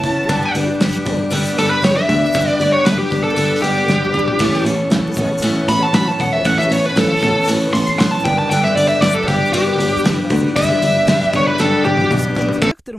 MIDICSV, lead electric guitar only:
0, 0, Header, 1, 2, 480
1, 0, Start_track
1, 0, Tempo, 513699
1, 273, Time_signature, 4, 2, 24, 8
1, 11881, End_track
2, 0, Start_track
2, 0, Title_t, "Lead electric guitar"
2, 0, Program_c, 0, 29
2, 0, Note_on_c, 0, 81, 96
2, 487, Note_off_c, 0, 81, 0
2, 1483, Note_on_c, 0, 69, 91
2, 1587, Note_off_c, 0, 69, 0
2, 1591, Note_on_c, 0, 71, 82
2, 1707, Note_off_c, 0, 71, 0
2, 1718, Note_on_c, 0, 73, 84
2, 1831, Note_off_c, 0, 73, 0
2, 1836, Note_on_c, 0, 76, 96
2, 2322, Note_off_c, 0, 76, 0
2, 2322, Note_on_c, 0, 74, 96
2, 2532, Note_off_c, 0, 74, 0
2, 2548, Note_on_c, 0, 73, 73
2, 2664, Note_on_c, 0, 71, 85
2, 2665, Note_off_c, 0, 73, 0
2, 2783, Note_off_c, 0, 71, 0
2, 2793, Note_on_c, 0, 67, 80
2, 3021, Note_off_c, 0, 67, 0
2, 3024, Note_on_c, 0, 69, 68
2, 3376, Note_off_c, 0, 69, 0
2, 3382, Note_on_c, 0, 67, 89
2, 4316, Note_off_c, 0, 67, 0
2, 5314, Note_on_c, 0, 83, 83
2, 5445, Note_off_c, 0, 83, 0
2, 5445, Note_on_c, 0, 81, 83
2, 5553, Note_off_c, 0, 81, 0
2, 5557, Note_on_c, 0, 83, 84
2, 5679, Note_off_c, 0, 83, 0
2, 5679, Note_on_c, 0, 81, 91
2, 5790, Note_off_c, 0, 81, 0
2, 5802, Note_on_c, 0, 78, 87
2, 5911, Note_off_c, 0, 78, 0
2, 5911, Note_on_c, 0, 76, 73
2, 6037, Note_off_c, 0, 76, 0
2, 6037, Note_on_c, 0, 78, 78
2, 6149, Note_off_c, 0, 78, 0
2, 6152, Note_on_c, 0, 76, 72
2, 6281, Note_off_c, 0, 76, 0
2, 6281, Note_on_c, 0, 73, 75
2, 6407, Note_off_c, 0, 73, 0
2, 6407, Note_on_c, 0, 71, 83
2, 6526, Note_off_c, 0, 71, 0
2, 6526, Note_on_c, 0, 69, 87
2, 6983, Note_off_c, 0, 69, 0
2, 7225, Note_on_c, 0, 84, 112
2, 7343, Note_off_c, 0, 84, 0
2, 7469, Note_on_c, 0, 84, 85
2, 7578, Note_off_c, 0, 84, 0
2, 7578, Note_on_c, 0, 81, 94
2, 7702, Note_off_c, 0, 81, 0
2, 7702, Note_on_c, 0, 79, 85
2, 7822, Note_off_c, 0, 79, 0
2, 7834, Note_on_c, 0, 81, 78
2, 7940, Note_off_c, 0, 81, 0
2, 7944, Note_on_c, 0, 79, 92
2, 8063, Note_off_c, 0, 79, 0
2, 8070, Note_on_c, 0, 76, 80
2, 8179, Note_off_c, 0, 76, 0
2, 8179, Note_on_c, 0, 74, 83
2, 8296, Note_off_c, 0, 74, 0
2, 8299, Note_on_c, 0, 76, 75
2, 8417, Note_on_c, 0, 74, 92
2, 8421, Note_off_c, 0, 76, 0
2, 8539, Note_off_c, 0, 74, 0
2, 8540, Note_on_c, 0, 69, 81
2, 8661, Note_off_c, 0, 69, 0
2, 8671, Note_on_c, 0, 67, 82
2, 8900, Note_off_c, 0, 67, 0
2, 8911, Note_on_c, 0, 67, 86
2, 9376, Note_off_c, 0, 67, 0
2, 9870, Note_on_c, 0, 76, 108
2, 10570, Note_off_c, 0, 76, 0
2, 10615, Note_on_c, 0, 73, 72
2, 10718, Note_off_c, 0, 73, 0
2, 10721, Note_on_c, 0, 71, 74
2, 10833, Note_off_c, 0, 71, 0
2, 10839, Note_on_c, 0, 69, 86
2, 11067, Note_off_c, 0, 69, 0
2, 11070, Note_on_c, 0, 67, 102
2, 11305, Note_off_c, 0, 67, 0
2, 11796, Note_on_c, 0, 69, 86
2, 11881, Note_off_c, 0, 69, 0
2, 11881, End_track
0, 0, End_of_file